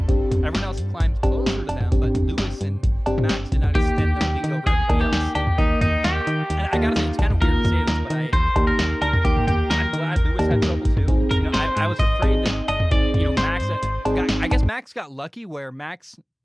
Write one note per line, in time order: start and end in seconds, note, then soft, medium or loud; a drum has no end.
0.09 0.25 G1 loud
0.09 0.77 C4 medium
0.09 0.77 D4 medium
0.09 0.77 G4 loud
0.09 kick loud
0.09 closed hi-hat medium
0.31 0.48 G1 loud
0.31 closed hi-hat medium
0.31 mid tom loud
0.54 0.79 G1 loud
0.54 snare loud
0.54 closed hi-hat medium
0.77 0.93 G2 loud
0.77 closed hi-hat medium
1.00 1.16 G1 loud
1.00 kick loud
1.00 closed hi-hat medium
1.23 1.39 G1 loud
1.23 1.75 C4 medium
1.23 1.75 D4 medium
1.23 1.75 G4 loud
1.23 kick loud
1.23 closed hi-hat medium
1.23 cowbell medium
1.46 1.62 G1 loud
1.46 snare loud
1.46 closed hi-hat medium
1.69 1.85 F1 medium
1.69 closed hi-hat medium
1.69 cowbell medium
1.81 mid tom medium
1.92 2.08 G1 loud
1.92 2.61 C4 medium
1.92 2.61 D4 medium
1.92 2.61 G4 loud
1.92 kick loud
1.92 closed hi-hat medium
2.03 mid tom medium
2.15 2.31 G1 loud
2.15 closed hi-hat medium
2.15 mid tom loud
2.38 2.54 G1 loud
2.38 snare loud
2.38 closed hi-hat medium
2.61 2.77 G2 medium
2.61 closed hi-hat medium
2.83 2.99 G1 loud
2.83 kick loud
2.83 closed hi-hat medium
3.06 3.23 G1 loud
3.06 3.58 C4 medium
3.06 3.58 D4 medium
3.06 3.58 G4 loud
3.06 closed hi-hat medium
3.06 cowbell medium
3.18 mid tom loud
3.29 3.45 G1 loud
3.29 snare loud
3.29 closed hi-hat medium
3.52 3.68 C2 loud
3.52 kick medium
3.52 closed hi-hat medium
3.64 mid tom medium
3.75 3.91 D#2 loud
3.75 4.44 A#3 medium
3.75 4.44 D#4 medium
3.75 4.44 G4 medium
3.75 4.63 G4 loud
3.75 kick loud
3.75 closed hi-hat medium
3.98 4.14 D#2 loud
3.98 closed hi-hat medium
3.98 mid tom loud
4.21 4.37 D#2 loud
4.21 snare loud
4.21 closed hi-hat medium
4.44 4.60 D#3 loud
4.44 closed hi-hat medium
4.66 4.83 D#2 loud
4.66 5.00 G#4 loud
4.66 kick loud
4.66 closed hi-hat medium
4.89 5.06 D#2 loud
4.89 5.41 A#3 medium
4.89 5.41 D#4 medium
4.89 5.41 A#4 medium
4.89 kick loud
4.89 closed hi-hat medium
4.89 cowbell medium
5.01 5.34 G4 loud
5.12 5.28 D#2 medium
5.12 snare loud
5.12 closed hi-hat medium
5.35 5.51 D2 medium
5.35 5.59 G4 loud
5.35 closed hi-hat medium
5.35 cowbell medium
5.47 mid tom medium
5.58 5.74 D#2 loud
5.58 6.27 A#3 medium
5.58 5.80 D#4 loud
5.58 6.27 D#4 medium
5.58 6.27 A#4 medium
5.58 kick loud
5.58 closed hi-hat medium
5.81 5.97 D#2 loud
5.81 6.05 D#4 medium
5.81 closed hi-hat medium
5.81 mid tom loud
6.04 6.20 D#2 loud
6.04 6.80 G4 medium
6.04 snare loud
6.04 closed hi-hat medium
6.27 6.43 D#3 loud
6.27 closed hi-hat medium
6.50 6.66 D#2 loud
6.50 closed hi-hat medium
6.73 6.89 D#2 loud
6.73 7.24 A#3 medium
6.73 7.24 D#4 medium
6.73 7.24 G4 loud
6.73 closed hi-hat medium
6.73 cowbell medium
6.80 7.15 F4 medium
6.96 7.12 D#2 loud
6.96 snare loud
6.96 closed hi-hat medium
7.19 7.35 D2 medium
7.19 kick loud
7.19 closed hi-hat medium
7.19 cowbell medium
7.30 mid tom medium
7.42 7.58 D#2 loud
7.42 8.10 A#3 medium
7.42 8.10 D#4 medium
7.42 8.10 F4 medium
7.42 8.29 A#4 loud
7.42 kick loud
7.42 closed hi-hat medium
7.65 7.81 D#2 loud
7.65 closed hi-hat medium
7.65 mid tom loud
7.87 8.03 D#2 loud
7.87 snare loud
7.87 closed hi-hat medium
8.10 8.26 D#3 loud
8.10 closed hi-hat medium
8.33 8.49 D#2 loud
8.33 8.67 C5 loud
8.33 kick loud
8.33 closed hi-hat medium
8.56 8.72 D#2 loud
8.56 9.08 A#3 medium
8.56 9.07 D#4 medium
8.56 9.07 G4 medium
8.56 kick loud
8.56 closed hi-hat medium
8.56 cowbell medium
8.67 9.00 A#4 loud
8.79 8.95 D#2 loud
8.79 snare loud
8.79 closed hi-hat medium
9.02 9.18 D2 loud
9.02 9.23 A#4 loud
9.02 closed hi-hat medium
9.02 cowbell medium
9.13 mid tom medium
9.25 9.41 D#2 loud
9.25 9.93 A#3 medium
9.25 9.93 D#4 medium
9.25 9.46 G4 loud
9.25 9.93 A#4 medium
9.25 kick loud
9.25 closed hi-hat medium
9.36 mid tom medium
9.47 9.64 D#2 loud
9.47 9.69 G4 medium
9.47 closed hi-hat medium
9.47 mid tom loud
9.70 9.86 D#2 loud
9.70 10.81 A#4 medium
9.70 snare loud
9.70 closed hi-hat medium
9.93 10.18 D#3 medium
9.93 closed hi-hat medium
10.16 10.32 D#2 loud
10.16 kick loud
10.16 closed hi-hat medium
10.39 10.55 D#2 loud
10.39 10.91 A#3 medium
10.39 10.91 D#4 medium
10.39 10.91 G4 loud
10.39 closed hi-hat medium
10.39 cowbell medium
10.51 mid tom loud
10.62 10.78 D#2 loud
10.62 snare loud
10.62 closed hi-hat medium
10.85 11.01 G1 medium
10.85 kick loud
10.85 closed hi-hat medium
10.97 mid tom medium
11.08 11.24 G#1 loud
11.08 11.77 C4 medium
11.08 11.77 D#4 medium
11.08 11.77 G#4 loud
11.08 kick loud
11.08 closed hi-hat medium
11.31 11.47 G#1 loud
11.31 11.37 A#4 medium
11.31 closed hi-hat medium
11.31 mid tom loud
11.54 11.70 G#1 loud
11.54 11.99 C5 loud
11.54 snare loud
11.54 closed hi-hat medium
11.77 11.93 G#2 loud
11.77 closed hi-hat medium
11.99 12.15 G#1 loud
11.99 12.67 D#5 loud
11.99 kick loud
11.99 closed hi-hat medium
12.22 12.39 G#1 medium
12.22 12.74 C4 medium
12.22 12.74 D#4 medium
12.22 12.74 G#4 medium
12.22 kick loud
12.22 closed hi-hat medium
12.22 cowbell medium
12.45 12.61 G#1 loud
12.45 snare loud
12.45 closed hi-hat medium
12.68 12.84 G1 medium
12.68 12.91 D#5 loud
12.68 closed hi-hat medium
12.68 cowbell medium
12.80 mid tom medium
12.91 13.07 G#1 loud
12.91 13.60 C4 medium
12.91 13.60 D#4 medium
12.91 13.60 G#4 medium
12.91 13.37 D5 loud
12.91 kick loud
12.91 closed hi-hat medium
13.14 13.30 G#1 loud
13.14 closed hi-hat medium
13.14 mid tom loud
13.37 13.61 G#1 loud
13.37 14.02 C5 medium
13.37 snare loud
13.37 closed hi-hat medium
13.60 13.76 G#2 loud
13.60 closed hi-hat medium
13.83 13.99 G#1 loud
13.83 closed hi-hat medium
14.05 14.22 G#1 medium
14.05 14.57 C4 medium
14.05 14.57 D#4 medium
14.05 14.57 G#4 loud
14.05 closed hi-hat medium
14.05 cowbell medium
14.29 14.45 G#1 loud
14.29 snare loud
14.29 closed hi-hat medium
14.51 14.67 G#1 loud
14.51 kick loud
14.51 closed hi-hat medium
14.51 cowbell medium
14.63 mid tom medium